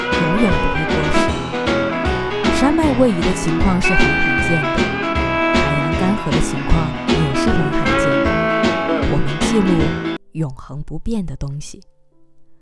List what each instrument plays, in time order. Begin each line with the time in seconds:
Already playing: steel-string acoustic guitar B2, tenor saxophone B4
0.00 clean electric guitar B2 F#3
0.11 upright bass D#2, clean electric guitar B2 G#3, steel-string acoustic guitar F#3 B3 D#4 F#4, kick, snare, ride
0.36 upright bass B1, clean electric guitar B2 G#3, steel-string acoustic guitar D#4 F#4, tenor saxophone D5, snare, ride
0.50 upright bass F#2, steel-string acoustic guitar F#2, clean electric guitar B2 F#3, tenor saxophone B4, kick, ride
0.74 clean electric guitar B2 F#3, tenor saxophone G4, muted upright bass stroke, ride
0.88 upright bass D#2, clean electric guitar B2 G#3, steel-string acoustic guitar F#3 B3 D#4 F#4, tenor saxophone D4, snare
1.02 snare
1.14 clean electric guitar B2 G#3, steel-string acoustic guitar D#4 F#4, tenor saxophone E4, muted upright bass stroke, snare
1.28 upright bass E1, steel-string acoustic guitar E2, clean electric guitar E2 B2, kick, snare, crash
1.53 clean electric guitar E2 B2, tenor saxophone B3, muted upright bass stroke, snare, ride
1.66 upright bass E1, clean electric guitar E2 C#3, steel-string acoustic guitar E3 G#3 B3 E4, tenor saxophone C#4, kick, snare, ride
1.90 clean electric guitar E2 C#3, steel-string acoustic guitar B3 E4, tenor saxophone E4, muted upright bass stroke, ride
2.05 upright bass B1, clean electric guitar E2 B2, steel-string acoustic guitar B2, tenor saxophone F#4, kick, ride
2.30 clean electric guitar E2 B2, tenor saxophone G#4, ride
2.44 upright bass C#2, clean electric guitar E2 C#3, steel-string acoustic guitar E3 G#3 B3 E4, tenor saxophone E4, snare, ride
2.68 clean electric guitar E2 C#3, steel-string acoustic guitar B3 E4, muted upright bass stroke, ride
2.83 upright bass E1, steel-string acoustic guitar E2, clean electric guitar E2 B2, kick, snare, ride
3.08 clean electric guitar E2 B2, ride
3.21 upright bass G#1, clean electric guitar E2 C#3, steel-string acoustic guitar E3 G#3 B3 E4, kick, snare, ride
3.46 upright bass E1, clean electric guitar E2 C#3, steel-string acoustic guitar B3 E4, snare, ride
3.60 upright bass B1, clean electric guitar E2 B2, steel-string acoustic guitar B2, kick, ride
3.84 clean electric guitar E2 B2, tenor saxophone G4, muted upright bass stroke, ride
3.99 upright bass C#2, clean electric guitar E2 C#3, steel-string acoustic guitar E3 G#3 B3 E4, snare, ride
4.24 clean electric guitar E2 C#3, steel-string acoustic guitar B3 E4, muted upright bass stroke, ride
4.38 upright bass E1, steel-string acoustic guitar E2, clean electric guitar E2 B2, kick, snare, ride
4.63 clean electric guitar E2 B2, tenor saxophone E4, muted upright bass stroke, ride
4.76 upright bass E1, clean electric guitar E2 C#3, steel-string acoustic guitar E3 G#3 B3 E4, tenor saxophone G4, kick, snare, ride
5.02 clean electric guitar E2 C#3, tenor saxophone E4, snare, ride
5.15 upright bass B1, clean electric guitar E2 B2, steel-string acoustic guitar B2, tenor saxophone E4, kick, ride
5.40 clean electric guitar E2 B2, ride
5.53 upright bass C#2, clean electric guitar C#3, steel-string acoustic guitar E3 G#3 B3 E4, snare, ride
5.78 clean electric guitar E2 C#3, steel-string acoustic guitar B3 E4, muted upright bass stroke, ride
5.92 upright bass E1, steel-string acoustic guitar E2, clean electric guitar E2 B2, kick, ride
6.17 clean electric guitar E2 B2, ride
6.31 upright bass G#1, clean electric guitar E2 C#3, steel-string acoustic guitar E3 G#3 B3 E4, kick, snare, ride
6.55 upright bass E1, clean electric guitar E2 C#3, steel-string acoustic guitar B3 E4, ride
6.69 upright bass B1, clean electric guitar E2 B2, steel-string acoustic guitar B2, kick, ride
6.94 clean electric guitar E2 B2, muted upright bass stroke, ride
7.07 upright bass C#2, clean electric guitar E2 C#3, steel-string acoustic guitar E3 G#3 B3 E4, tenor saxophone G#4, snare, ride
7.33 clean electric guitar E2 C#3, steel-string acoustic guitar B3 E4, tenor saxophone E4, muted upright bass stroke, snare, ride
7.47 upright bass A1, steel-string acoustic guitar A2, clean electric guitar A2 E3, tenor saxophone F#4, kick, snare, ride
7.71 clean electric guitar A2 E3, tenor saxophone E4, snare, ride
7.85 upright bass A1, clean electric guitar A2 F#3, steel-string acoustic guitar E3 A3 C#4 E4, tenor saxophone C#4, kick, snare, ride
8.11 clean electric guitar A2 F#3, steel-string acoustic guitar C#4 E4, muted upright bass stroke, ride
8.24 upright bass E2, steel-string acoustic guitar E2, clean electric guitar A2 E3, tenor saxophone A3, kick, ride
8.49 clean electric guitar A2 E3, ride
8.63 upright bass F#2, clean electric guitar A2 F#3, steel-string acoustic guitar E3 A3 C#4 E4, snare, ride
8.88 clean electric guitar A2 F#3, tenor saxophone E3, steel-string acoustic guitar C#4 E4, muted upright bass stroke, ride
9.02 upright bass A1, clean electric guitar A2 E3, steel-string acoustic guitar A2, kick, snare, ride
9.27 clean electric guitar A2 E3, muted upright bass stroke, snare, ride
9.40 upright bass C#2, clean electric guitar A2 F#3, steel-string acoustic guitar E3 A3 C#4 E4, kick, snare, ride
9.65 upright bass A1, clean electric guitar A2 F#3, steel-string acoustic guitar C#4 E4, snare, ride
9.79 upright bass E2, steel-string acoustic guitar E2, clean electric guitar A2 E3, kick, ride
10.04 clean electric guitar A2 E3, muted upright bass stroke, ride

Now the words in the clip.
永远不会过时。山脉位移的情况是很罕见的，海洋干涸的情况也是很罕见的。我们记录永恒不变的东西，